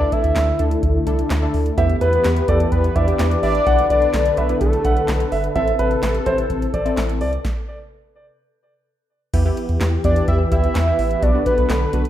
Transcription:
Already playing: analog synth pad D3 A3 E4, analog synth lead D5
0.01 analog polysynth D4 E4 A4
0.12 analog synth lead E5, kick, closed hi-hat
0.24 analog synth bass D2, closed hi-hat
0.36 analog synth bass D2, snare, clap, closed hi-hat
0.59 analog synth bass D2, analog polysynth D4 E4 A4, closed hi-hat
0.71 closed hi-hat
0.83 analog synth bass D2, kick, closed hi-hat
1.07 analog synth bass C2, analog polysynth D4 E4 A4, closed hi-hat
1.19 closed hi-hat
1.30 analog synth bass D2, snare, clap, closed hi-hat
1.42 analog polysynth D4 E4 A4
1.54 analog synth bass D2, open hi-hat
1.66 closed hi-hat
1.78 analog synth bass E2, analog synth pad E3 G4 B4, analog polysynth B3 E4 G4, grand piano E5, kick, closed hi-hat
1.90 closed hi-hat
2.01 analog synth bass E2, analog synth lead B4, grand piano B4, closed hi-hat
2.13 closed hi-hat
2.24 analog synth bass E2, snare, clap, closed hi-hat
2.36 closed hi-hat
2.48 analog synth bass E2, analog polysynth B3 E4 G4, analog synth lead A4, grand piano D5, kick, closed hi-hat
2.60 closed hi-hat
2.72 analog synth bass E2, analog synth lead B4, kick, closed hi-hat
2.84 closed hi-hat
2.95 analog synth bass E2, analog synth lead D5, grand piano E5, kick, closed hi-hat
3.08 analog polysynth B3 E4 G4, closed hi-hat
3.19 analog synth bass E2, snare, clap, closed hi-hat
3.31 closed hi-hat
3.43 analog synth bass A1, analog synth lead D5, grand piano E5, open hi-hat
3.55 closed hi-hat
3.67 analog synth bass B1, analog synth pad D3 A4, analog polysynth B3 D4 F#4, grand piano F#5, kick, closed hi-hat
3.79 closed hi-hat
3.90 analog synth bass B1, analog synth lead D5, grand piano D5, closed hi-hat
4.02 closed hi-hat
4.14 analog synth bass B1, snare, clap, closed hi-hat
4.25 closed hi-hat
4.37 analog synth bass B1, analog polysynth B3 D4 F#4, analog synth lead B4, grand piano E5, closed hi-hat
4.49 analog polysynth B3 D4 E4, closed hi-hat
4.61 analog synth bass B1, analog synth lead A4, kick, closed hi-hat
4.73 closed hi-hat
4.85 analog synth bass B1, grand piano F#5, kick, closed hi-hat
4.97 closed hi-hat
5.08 analog synth bass B1, snare, clap, closed hi-hat
5.20 closed hi-hat
5.32 analog synth bass G1, grand piano E5, open hi-hat
5.44 closed hi-hat
5.56 analog synth bass A1, analog synth pad C3 A4, analog polysynth C4 E4 A4, grand piano E5, kick, closed hi-hat
5.68 closed hi-hat
5.79 analog synth bass A1, grand piano B4, closed hi-hat
5.91 closed hi-hat
6.03 analog synth bass A1, snare, clap, closed hi-hat
6.15 closed hi-hat
6.26 analog synth bass A1, analog polysynth C4 E4 A4, grand piano C5, kick, closed hi-hat
6.38 closed hi-hat
6.50 analog synth bass A1, kick, closed hi-hat
6.62 closed hi-hat
6.74 analog synth bass A1, grand piano D5, kick, closed hi-hat
6.85 analog polysynth C4 E4 A4, closed hi-hat
6.97 analog synth bass A1, snare, clap, closed hi-hat
7.09 closed hi-hat
7.21 analog synth bass C2, grand piano D5, open hi-hat
7.33 closed hi-hat
7.45 kick, snare
9.34 analog synth bass E2, analog synth pad E3 G4 B4, analog polysynth B3 E4 G4, kick, closed hi-hat, crash
9.45 analog polysynth B3 E4 G4
9.57 closed hi-hat
9.69 analog synth bass E2, closed hi-hat
9.81 analog synth bass E2, snare, clap, closed hi-hat
10.04 analog synth bass E2, analog polysynth B3 E4 G4, analog synth lead D5, kick, closed hi-hat
10.16 closed hi-hat
10.28 analog synth bass E2, analog synth lead E5, kick, closed hi-hat
10.52 analog synth bass D2, analog polysynth B3 E4 G4, analog synth lead E5, kick, closed hi-hat
10.64 closed hi-hat
10.75 analog synth bass E2, snare, clap, closed hi-hat
10.87 analog polysynth B3 E4 G4
10.99 analog synth bass A1, open hi-hat
11.11 closed hi-hat
11.23 analog synth bass B1, analog synth pad D3 A4, analog polysynth B3 D4 F#4, analog synth lead D5, kick, closed hi-hat
11.34 analog polysynth B3 D4 F#4
11.46 analog synth lead B4, kick, closed hi-hat
11.58 analog synth bass B1, closed hi-hat
11.70 analog synth bass B1, snare, clap, closed hi-hat
11.93 analog synth bass B1, analog polysynth B3 D4 F#4, closed hi-hat
12.05 closed hi-hat

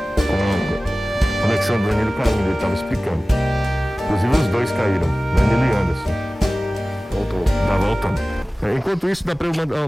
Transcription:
Already playing: upright bass D2, twelve-string acoustic guitar F3 A#3 D4 G4, trumpet C5
0.17 upright bass D2, twelve-string acoustic guitar G2 D3 F3 A#3 D4 G4, trumpet D5, kick, snare, ride
0.50 twelve-string acoustic guitar F3 A#3 D4 G4, ride
0.80 trumpet C5
0.85 upright bass G2, twelve-string acoustic guitar F3 A#3 D4 G4, trumpet D5, ride
1.21 twelve-string acoustic guitar G2 D3 F3 A#3 D4 G4, upright bass G2, kick, ride
1.55 twelve-string acoustic guitar F3 A#3 D4 G4, ride
1.90 upright bass D2, twelve-string acoustic guitar F3 A#3 D4 G4, trumpet A#4, ride
2.24 upright bass D2, twelve-string acoustic guitar G2 D3 F3 A#3 D4 G4, trumpet A#4, kick, snare, ride
2.59 twelve-string acoustic guitar F3 A#3 D4 G4, ride
2.93 upright bass G2, twelve-string acoustic guitar F3 A#3 D4 G4, ride
3.29 upright bass C2, twelve-string acoustic guitar C3 G3 A#3 D#4 G4, trumpet G4, kick, ride
3.64 twelve-string acoustic guitar A#3 D#4 G4, ride
3.97 upright bass G2, twelve-string acoustic guitar G3 A#3 D#4 G4, trumpet A4, ride
4.32 upright bass G2, twelve-string acoustic guitar C3 G3 A#3 D#4 G4, trumpet A#4, kick, snare, ride
4.68 twelve-string acoustic guitar G3 A#3 D#4 G4, ride
5.00 upright bass C2, twelve-string acoustic guitar D#4 G4, trumpet A#4, ride
5.05 twelve-string acoustic guitar A#3
5.37 upright bass C2, twelve-string acoustic guitar C3 G3 A#3 D#4 G4, kick, ride
5.71 twelve-string acoustic guitar A#3 D#4 G4, ride
6.05 upright bass G2, twelve-string acoustic guitar G3 A#3 D#4 G4, trumpet G4, ride
6.35 trumpet A4
6.41 upright bass G2, twelve-string acoustic guitar C3 G3 A#3 D#4 G4, trumpet G4, kick, snare, ride
6.75 twelve-string acoustic guitar G3 A#3 D#4 G4, ride
7.11 upright bass A1, twelve-string acoustic guitar A#3 D#4 G4, ride
7.45 upright bass G1, twelve-string acoustic guitar G2 D3 F3 A#3 D4 G4, trumpet A#4, kick, ride
7.81 twelve-string acoustic guitar F3 A#3 D4 G4, ride
8.16 upright bass D2, twelve-string acoustic guitar F3 A#3 D4 G4, trumpet C5, ride

